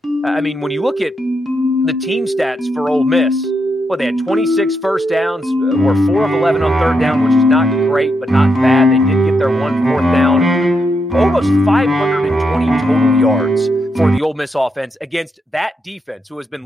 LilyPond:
<<
  \new Staff \with { instrumentName = "Vibraphone" } { \time 5/8 \key g \major \tempo 4 = 106 d'4 g'4 b8 | c'4 g'4 b8 | c'4 g'4 b8 | e'4 a'4 c'8 |
d'4 g'4 b8 | c'4 g'4 b8 | c'4 g'4 b8 | c'4 f'4 b8 |
d'4 g'4 b8 | c'4 g'4 b8 | }
  \new Staff \with { instrumentName = "Cello" } { \clef bass \time 5/8 \key g \major r2 r8 | r2 r8 | r2 r8 | r2 r8 |
g,8. d8. e,8. d16 | a,8. a,8 r8. g,8 | c8. g,8. a,8. c16 | f,8. f8 r8. e,8 |
g,8. d8. e,8. d16 | a,8. a,8 r8. g,8 | }
>>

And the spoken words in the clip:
I mean, when you look at the team stats for Ole Miss, well, they had 26 first downs, uh, were four of 11 on third down, which is not great, but not bad. They did get their one fourth down almost 520 total yards for the Ole Miss offense against that defense, who has been